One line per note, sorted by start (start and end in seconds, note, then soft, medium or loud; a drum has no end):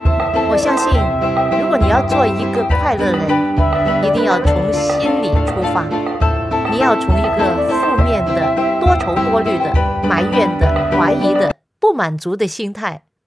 0.00 0.22 A3 soft
0.00 0.23 C4 soft
0.00 0.23 E4 soft
0.05 0.62 E2 medium
0.05 0.20 E4 medium
0.05 0.20 C5 medium
0.05 0.20 E5 medium
0.05 0.53 E5 medium
0.05 0.19 A5 medium
0.05 bombo low medium
0.20 0.34 E4 soft
0.20 0.35 C5 soft
0.20 0.35 A5 soft
0.20 bombo rim medium
0.33 0.61 A3 soft
0.33 0.62 C4 soft
0.33 0.62 E4 soft
0.33 0.64 E4 medium
0.33 0.64 A4 medium
0.33 0.65 C5 medium
0.33 0.64 E5 medium
0.33 0.64 A5 medium
0.51 0.67 D5 medium
0.62 0.86 A3 soft
0.62 0.87 C4 soft
0.62 0.87 E4 soft
0.62 0.79 E4 soft
0.62 0.79 C5 soft
0.62 0.94 C5 medium
0.62 0.79 E5 soft
0.62 bombo rim soft
0.67 0.78 A5 medium
0.77 0.93 E4 soft
0.77 0.94 C5 soft
0.77 0.93 A5 soft
0.77 bombo rim medium
0.92 1.49 C3 medium
0.92 1.23 E4 medium
0.92 1.23 G4 medium
0.92 1.22 C5 medium
0.92 1.22 E5 medium
0.92 2.07 E5 medium
0.92 1.23 G5 medium
0.92 bombo low medium
1.21 1.50 G3 soft
1.21 1.50 C4 soft
1.21 1.51 E4 medium
1.21 1.38 E4 medium
1.21 1.37 C5 medium
1.21 1.37 E5 soft
1.21 1.36 G5 medium
1.21 bombo rim soft
1.37 1.51 E4 soft
1.37 1.51 C5 soft
1.37 1.51 G5 soft
1.37 bombo rim soft
1.51 1.98 G3 soft
1.51 1.99 C4 soft
1.51 1.99 E4 soft
1.51 1.81 E4 medium
1.51 1.81 G4 medium
1.51 1.81 C5 medium
1.51 1.80 E5 medium
1.51 1.81 G5 medium
1.51 bombo rim soft
1.80 2.38 G2 medium
1.80 1.96 E4 medium
1.80 1.96 C5 medium
1.80 1.96 E5 medium
1.80 1.95 G5 medium
1.80 bombo low medium
1.95 2.10 E4 soft
1.95 2.10 C5 soft
1.95 2.11 G5 medium
1.95 bombo rim soft
2.10 2.38 G3 soft
2.10 2.38 C4 soft
2.10 2.38 E4 soft
2.10 2.40 E4 medium
2.10 2.40 G4 medium
2.10 2.40 C5 medium
2.10 2.39 E5 medium
2.10 2.41 G5 medium
2.39 2.63 G3 soft
2.39 2.63 C4 soft
2.39 2.63 E4 soft
2.39 2.55 E4 medium
2.39 2.55 C5 medium
2.39 2.55 E5 medium
2.39 2.54 G5 medium
2.39 bombo rim soft
2.55 2.70 E4 soft
2.55 2.70 C5 soft
2.55 2.70 G5 medium
2.55 bombo rim soft
2.69 3.26 G2 medium
2.69 2.99 G4 medium
2.69 2.99 B4 medium
2.69 2.99 D5 medium
2.69 2.98 G5 medium
2.69 2.99 B5 medium
2.69 bombo low medium
2.98 3.26 G3 soft
2.98 3.26 B3 soft
2.98 3.27 D4 medium
2.98 3.14 B4 medium
2.98 3.14 D5 medium
2.98 3.14 G5 medium
2.98 3.12 B5 medium
2.98 bombo rim soft
3.14 3.28 B4 soft
3.14 3.28 D5 soft
3.14 3.28 B5 medium
3.14 bombo rim soft
3.27 3.75 G3 soft
3.27 3.75 B3 soft
3.27 3.75 D4 soft
3.27 3.58 G4 medium
3.27 3.57 B4 medium
3.27 3.57 D5 medium
3.27 3.56 G5 medium
3.27 3.58 B5 medium
3.27 bombo rim soft
3.57 4.14 D3 medium
3.57 3.72 B4 medium
3.57 3.72 D5 medium
3.57 4.04 E5 medium
3.57 3.72 G5 medium
3.57 3.71 B5 medium
3.57 bombo low medium
3.73 3.86 B4 soft
3.73 3.87 D5 soft
3.73 3.87 B5 soft
3.73 bombo rim soft
3.85 4.13 G3 soft
3.85 4.14 B3 soft
3.85 4.14 D4 medium
3.85 4.16 G4 medium
3.85 4.16 B4 medium
3.85 4.16 D5 medium
3.85 4.15 G5 medium
3.85 4.16 B5 medium
4.03 4.19 D5 medium
4.14 4.39 G3 soft
4.14 4.39 B3 soft
4.14 4.39 D4 soft
4.14 4.48 B4 medium
4.14 4.31 B4 soft
4.14 4.31 D5 soft
4.14 4.31 G5 soft
4.14 4.30 B5 soft
4.14 bombo rim soft
4.31 4.46 B4 soft
4.31 4.46 D5 soft
4.31 4.46 B5 soft
4.31 bombo rim soft
4.44 5.02 D3 medium
4.44 4.75 A4 medium
4.44 5.63 D5 medium
4.44 4.75 D5 medium
4.44 4.76 F5 medium
4.44 bombo rim soft
4.44 bombo low medium
4.60 bombo rim soft
4.73 5.01 A3 soft
4.73 5.01 D4 soft
4.73 5.01 F4 medium
4.73 4.90 A4 soft
4.77 4.90 D5 medium
4.77 4.89 F5 medium
4.89 5.04 D5 soft
4.89 5.05 F5 medium
4.89 bombo rim medium
5.02 5.50 A3 soft
5.02 5.50 D4 soft
5.02 5.50 F4 soft
5.02 5.34 A4 medium
5.02 5.34 D5 medium
5.02 5.34 F5 medium
5.18 bombo rim soft
5.32 5.90 A2 medium
5.32 5.49 A4 medium
5.32 5.49 D5 medium
5.32 bombo low medium
5.36 5.48 F5 medium
5.48 5.63 D5 soft
5.48 5.63 F5 soft
5.48 bombo rim soft
5.61 5.90 A3 soft
5.61 5.90 D4 soft
5.61 5.90 F4 medium
5.61 5.91 A4 medium
5.61 5.92 D5 medium
5.61 5.92 F5 medium
5.77 bombo rim soft
5.91 6.15 A3 soft
5.91 6.15 D4 soft
5.91 6.15 F4 soft
5.91 6.07 A4 medium
5.91 6.07 D5 medium
5.91 6.06 F5 medium
6.06 6.21 D5 soft
6.06 6.21 F5 medium
6.06 bombo rim soft
6.20 6.78 A2 medium
6.20 6.50 E4 medium
6.20 6.51 A4 medium
6.20 6.51 C5 medium
6.20 6.50 E5 medium
6.20 6.51 A5 medium
6.20 bombo low medium
6.51 6.78 A3 soft
6.51 6.79 C4 soft
6.51 6.79 E4 medium
6.51 6.66 E4 medium
6.51 6.66 A4 medium
6.51 6.66 E5 medium
6.51 6.65 A5 medium
6.65 6.79 E4 soft
6.65 6.80 A4 soft
6.65 6.80 A5 medium
6.65 bombo rim soft
6.80 7.27 A3 soft
6.80 7.27 C4 soft
6.80 7.27 E4 soft
6.80 7.09 E4 medium
6.80 7.10 A4 medium
6.80 7.10 C5 medium
6.80 7.09 E5 medium
6.80 7.10 A5 medium
6.80 bombo rim soft
7.09 7.67 E2 medium
7.09 7.24 E4 medium
7.09 7.24 A4 medium
7.09 7.24 E5 medium
7.09 7.51 E5 medium
7.09 7.23 A5 medium
7.09 bombo low medium
7.24 7.38 E4 soft
7.24 7.39 A4 soft
7.24 7.39 A5 soft
7.24 bombo rim medium
7.38 7.67 A3 soft
7.38 7.67 C4 soft
7.38 7.68 E4 medium
7.38 7.68 A4 medium
7.38 7.68 C5 medium
7.38 7.67 E5 medium
7.38 7.69 A5 medium
7.56 7.72 D5 medium
7.68 7.92 A3 soft
7.68 7.92 C4 soft
7.68 7.92 E4 soft
7.68 7.83 E4 soft
7.68 7.82 A4 soft
7.68 8.02 C5 medium
7.68 7.82 E5 soft
7.68 7.82 A5 medium
7.68 bombo rim soft
7.83 7.97 E4 soft
7.83 7.98 A4 soft
7.83 7.98 A5 soft
7.83 bombo rim soft
7.98 8.55 C3 medium
7.98 8.27 E4 medium
7.98 8.27 G4 medium
7.98 8.28 C5 medium
7.98 8.27 E5 medium
7.98 9.17 E5 medium
7.98 8.28 G5 medium
7.98 bombo low medium
8.26 8.55 G3 soft
8.26 8.56 C4 soft
8.26 8.56 E4 medium
8.26 8.42 E4 medium
8.26 8.42 C5 medium
8.26 8.42 E5 soft
8.26 8.40 G5 medium
8.26 bombo rim soft
8.42 8.56 E4 soft
8.42 8.56 C5 soft
8.42 8.57 G5 medium
8.56 9.04 G3 soft
8.56 9.04 C4 soft
8.56 9.04 E4 medium
8.56 8.86 E4 medium
8.56 8.86 G4 medium
8.56 8.87 C5 medium
8.56 8.85 E5 medium
8.56 8.86 G5 medium
8.56 bombo rim soft
8.86 9.44 G2 medium
8.86 9.01 E4 medium
8.86 9.01 C5 medium
8.86 9.01 E5 medium
8.86 9.00 G5 medium
8.86 bombo low medium
9.01 9.15 E4 soft
9.01 9.15 C5 soft
9.01 9.15 G5 soft
9.01 bombo rim medium
9.16 9.44 G3 medium
9.16 9.45 C4 soft
9.16 9.45 E4 medium
9.16 9.45 G4 medium
9.16 9.45 C5 medium
9.16 9.44 E5 medium
9.16 9.45 G5 medium
9.45 9.69 G3 soft
9.45 9.69 C4 soft
9.45 9.69 E4 soft
9.45 9.60 E4 medium
9.45 9.60 C5 medium
9.45 9.60 E5 medium
9.45 9.59 G5 medium
9.45 bombo rim soft
9.60 9.75 E4 soft
9.60 9.75 C5 medium
9.60 9.74 G5 medium
9.74 10.32 G2 medium
9.74 10.04 G4 medium
9.74 10.02 B4 medium
9.74 10.02 D5 medium
9.74 10.02 G5 medium
9.74 10.03 B5 medium
9.74 bombo low medium
10.03 10.31 G3 soft
10.03 10.31 B3 soft
10.03 10.32 D4 medium
10.03 10.18 B4 medium
10.03 10.18 D5 medium
10.03 10.18 G5 medium
10.03 10.17 B5 medium
10.03 bombo rim soft
10.18 10.32 B4 soft
10.18 10.32 D5 medium
10.18 10.32 B5 medium
10.18 bombo rim medium
10.32 10.80 G3 soft
10.32 10.80 B3 soft
10.32 10.80 D4 soft
10.32 10.62 G4 medium
10.32 10.61 B4 medium
10.32 10.62 D5 medium
10.32 10.60 G5 medium
10.32 10.62 B5 medium
10.32 bombo rim soft
10.61 11.19 D3 medium
10.61 10.76 B4 medium
10.61 10.75 D5 medium
10.61 11.04 E5 medium
10.61 10.77 G5 medium
10.61 10.75 B5 medium
10.61 bombo low medium
10.76 10.91 B4 soft
10.76 10.91 D5 soft
10.76 10.91 B5 soft
10.76 bombo rim soft
10.91 11.19 G3 soft
10.91 11.19 B3 soft
10.91 11.19 D4 medium
10.91 11.21 G4 medium
10.91 11.19 B4 medium
10.91 11.20 D5 medium
10.91 11.19 G5 medium
10.91 11.21 B5 medium
11.07 11.13 D5 medium
11.20 11.44 G3 soft
11.20 11.44 B3 soft
11.20 11.44 D4 soft
11.20 11.35 B4 soft
11.20 11.34 D5 medium
11.20 11.49 D5 medium
11.20 11.35 G5 soft
11.20 11.34 B5 medium
11.20 bombo rim soft
11.35 11.50 B4 soft
11.35 11.50 D5 soft
11.35 11.49 B5 soft
11.35 bombo rim soft